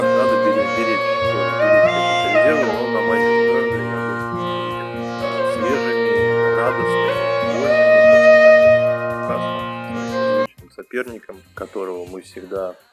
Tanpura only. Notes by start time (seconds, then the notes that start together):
Already playing: A#2 F3 A#3
0.59 A#3
1.21 A#2
1.83 F3
2.46 A#3
3.07 A#3
3.70 A#2
4.32 F3
4.94 A#3
5.55 A#3
6.17 A#2
6.79 F3
7.42 A#3
8.04 A#3
8.65 A#2
9.27 F3
9.89 A#3